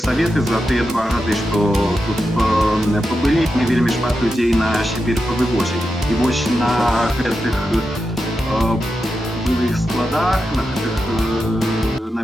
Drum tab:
CC |----------------|----------------|----------------|----------------|
RD |x-x-x-x-x-x-x-x-|x-x-x-x-x-x-x-x-|x-x-x-x-x-x-x-x-|x-x-x-x-x-x-x---|
HH |----------------|----------------|----------------|----------------|
SD |----o-------o---|----o-------o---|----o-------o---|----o-------o-oo|
BD |o-----o---o-----|o-o---o-o-----o-|o-----o---o-----|o-------o-------|

CC |x---------------|----------------|----------------|
RD |----------------|----------------|----------------|
HH |--x-x-x-x-x-x-x-|x-x-x-x-x-x-x-x-|x-x-x-x-x-x-x-x-|
SD |----o-------o---|--o-o-------o---|--o-o-------o---|
BD |o-o---o-o-----o-|o-------o-------|o-o---o-o-----o-|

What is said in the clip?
саветы за тыя два гады што тут пабылі вельмі шмат людзей на сібір павывозілі. І вось на гэтых былых складах на гэтых на